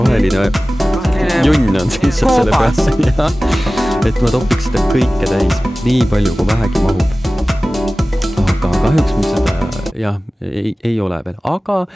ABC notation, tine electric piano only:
X:1
M:4/4
L:1/16
Q:"Swing 16ths" 1/4=121
K:Em
V:1 name="Tine electric piano"
z6 [G,DEF] z [G,DEF]2 [G,DEG]2 z4 | z6 [G,DEG] z4 [G,DEF] z [G,DEF] [G,DEF]2 | z6 [G,DEF] z [G,DEF]2 [G,DEG]2 z4 | z6 [G,DEG] z3 [G,DEF] z2 [G,DEA] [G,DEF] z |
z6 [G,DEF] z [G,DEF]2 [G,DEG]2 z4 |]